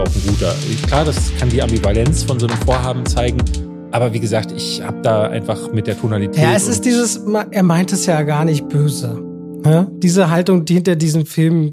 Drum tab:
HH |x-----x-----x-----x-----x-----x-----x--x--x--x--x-----x-----------x-----x-----x-----x---x---x---|x-----x-----x-----x-----x-----x-----x--x--x--x--x-----x-----------x-----x-----x-----x---x---x---|------------------------------------------------------------------------------------------------|------------------------------------------------------------------------------------------------|
CP |------------------------------------------------x-----------------------------------------------|------------------------------------x-----------x-----------------------------------------------|------------------------------------------------------------------------------------------------|------------------------------------------------------------------------------------------------|
BD |o-----------o-----------------------------o-----------------o-----------------------------------|o-----------o-----------------------------o-----------------------o-----------------o-----------|------------------------------------------------------------------------------------------------|------------------------------------------------------------------------------------------------|

HH |------------------------------------------------------------------------------------------------|------------------------------------------------------------------------------------------------|
CP |------------------------------------------------------------------------------------------------|------------------------------------------------------------------------------------------------|
BD |------------------------------------------------------------------------------------------------|------------------------------------------------------------------------------------------------|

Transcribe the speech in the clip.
auch ein guter. Klar, das kann die Ambivalenz von so einem Vorhaben zeigen. Aber wie gesagt, ich habe da einfach mit der Tonalität. Ja, es ist dieses, er meint es ja gar nicht böse. Ja, diese Haltung, die hinter diesem Film.